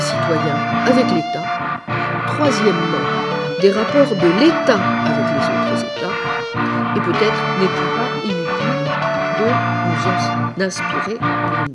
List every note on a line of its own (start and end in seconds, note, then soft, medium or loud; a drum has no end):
0.00 0.12 D3 medium
0.00 0.13 F#3 medium
0.00 0.13 A3 medium
0.00 0.15 D4 medium
0.00 0.10 D5 medium
0.10 0.70 A#2 medium
0.10 0.70 D3 medium
0.10 0.58 F3 medium
0.10 0.40 E5 medium
0.15 0.56 A#3 medium
0.15 0.56 D4 medium
0.41 1.54 F5 loud
0.56 0.71 F3 medium
0.56 0.72 A#3 medium
0.56 0.73 D4 medium
0.71 1.15 A#2 medium
0.71 1.15 D3 loud
0.71 0.86 F3 loud
0.71 0.85 A#3 loud
0.71 0.85 D4 loud
0.85 1.15 F3 medium
0.85 1.15 A#3 medium
0.85 1.15 D4 medium
1.15 muted clean electric guitar stroke soft
1.44 1.59 F3 medium
1.44 1.60 A#3 medium
1.44 1.62 D4 medium
1.59 1.73 D3 medium
1.59 1.74 F3 medium
1.59 1.74 A#3 medium
1.59 1.74 D4 medium
1.75 muted clean electric guitar stroke medium
1.88 2.45 A#2 medium
1.88 2.14 D3 loud
1.88 2.16 F3 loud
1.88 2.17 A#3 medium
1.88 2.19 D4 loud
2.16 2.44 D3 medium
2.16 2.32 F3 medium
2.16 2.31 A#3 medium
2.16 2.30 D4 medium
2.30 2.46 F3 medium
2.30 2.45 A#3 medium
2.30 2.48 D4 medium
2.45 3.01 D3 medium
2.45 2.91 F#3 loud
2.45 2.89 A3 loud
2.45 2.89 D4 loud
2.45 3.36 A4 medium
2.89 3.03 F#3 medium
2.89 3.03 A3 medium
2.89 3.05 D4 medium
3.02 3.47 D3 medium
3.02 3.18 F#3 medium
3.02 3.18 A3 loud
3.02 3.16 D4 medium
3.17 3.46 F#3 medium
3.17 3.46 A3 medium
3.17 3.46 D4 medium
3.32 3.60 B4 medium
3.46 muted clean electric guitar stroke soft
3.61 3.88 C#5 loud
3.75 3.89 F#3 medium
3.75 3.90 A3 medium
3.75 3.92 D4 medium
3.89 4.18 D3 medium
3.89 4.04 F#3 medium
3.89 4.04 A3 medium
3.89 4.04 D4 medium
3.89 4.19 D5 medium
4.05 muted clean electric guitar stroke medium
4.19 4.46 D3 medium
4.19 4.47 F#3 medium
4.19 4.47 A3 medium
4.19 4.49 D4 loud
4.19 4.51 D5 medium
4.47 4.76 D3 medium
4.47 4.64 F#3 medium
4.47 4.63 A3 medium
4.47 4.62 D4 medium
4.47 4.77 E5 medium
4.64 4.78 F#3 medium
4.64 4.77 A3 medium
4.77 5.35 A#2 medium
4.77 5.36 D3 medium
4.77 5.23 F3 medium
4.77 5.21 A#3 loud
4.77 5.21 D4 medium
4.77 5.06 F5 medium
5.07 5.68 E5 medium
5.22 5.37 F3 medium
5.22 5.37 A#3 medium
5.22 5.39 D4 medium
5.36 5.81 A#2 loud
5.36 5.80 D3 medium
5.36 5.52 F3 loud
5.36 5.50 A#3 loud
5.36 5.50 D4 loud
5.50 5.80 F3 medium
5.50 5.80 A#3 medium
5.50 5.80 D4 medium
5.66 5.97 D5 medium
5.81 muted clean electric guitar stroke medium
5.96 6.51 A#4 medium
6.09 6.24 F3 medium
6.09 6.25 A#3 medium
6.09 6.26 D4 medium
6.24 6.39 D3 medium
6.24 6.38 F3 medium
6.24 6.38 A#3 medium
6.24 6.39 D4 medium
6.39 muted clean electric guitar stroke soft
6.54 7.11 A#2 medium
6.54 6.81 D3 medium
6.54 6.81 F3 medium
6.54 6.83 A#3 medium
6.54 6.84 D4 medium
6.82 7.11 D3 medium
6.82 6.98 F3 medium
6.82 6.97 A#3 medium
6.82 6.96 D4 medium
6.97 7.12 F3 medium
6.97 7.11 A#3 medium
6.97 7.14 D4 medium
7.12 7.70 D3 medium
7.12 7.57 F#3 medium
7.12 7.56 A3 medium
7.12 7.55 D4 loud
7.12 8.30 A4 medium
7.55 7.71 F#3 medium
7.55 7.71 A3 medium
7.55 7.73 D4 medium
7.71 8.15 D3 medium
7.71 7.87 F#3 loud
7.71 7.86 A3 loud
7.71 7.85 D4 medium
7.86 8.16 F#3 medium
7.86 8.15 A3 medium
7.86 8.15 D4 medium
8.16 muted clean electric guitar stroke soft
8.30 8.60 B4 medium
8.45 8.59 F#3 medium
8.45 8.60 A3 medium
8.45 8.62 D4 medium
8.59 8.86 D3 medium
8.59 8.74 F#3 medium
8.59 8.74 A3 medium
8.59 8.74 D4 medium
8.59 8.86 C#5 medium
8.74 muted clean electric guitar stroke soft
8.86 9.15 D3 medium
8.86 9.16 F#3 loud
8.86 9.17 A3 medium
8.86 9.18 D4 loud
8.86 8.91 D5 medium
9.02 9.47 E5 loud
9.16 9.44 D3 medium
9.16 9.32 F#3 medium
9.16 9.32 A3 medium
9.16 9.31 D4 medium
9.31 9.45 F#3 medium
9.31 9.45 A3 medium
9.31 9.47 D4 medium
9.45 10.01 A#2 medium
9.45 10.02 D3 medium
9.45 9.91 F3 loud
9.45 9.90 A#3 medium
9.45 9.89 D4 loud
9.45 10.31 F5 loud
9.90 10.03 F3 medium
9.90 10.04 A#3 medium
9.90 10.05 D4 medium
10.02 10.47 A#2 medium
10.02 10.48 D3 loud
10.02 10.19 F3 loud
10.02 10.18 A#3 loud
10.02 10.17 D4 medium
10.18 10.48 F3 medium
10.18 10.47 A#3 medium
10.18 10.48 D4 medium
10.48 muted clean electric guitar stroke medium
10.76 10.91 F3 medium
10.76 10.92 A#3 medium
10.76 10.94 D4 medium
10.91 11.05 D3 medium
10.91 11.05 F3 medium
10.91 11.05 A#3 medium
10.91 11.05 D4 medium
11.05 muted clean electric guitar stroke soft
11.20 11.67 A#2 medium
11.20 11.48 D3 medium
11.20 11.49 F3 medium
11.20 11.50 A#3 loud
11.20 11.51 D4 loud
11.49 11.67 D3 medium
11.49 11.67 F3 medium
11.49 11.66 A#3 medium
11.49 11.65 D4 medium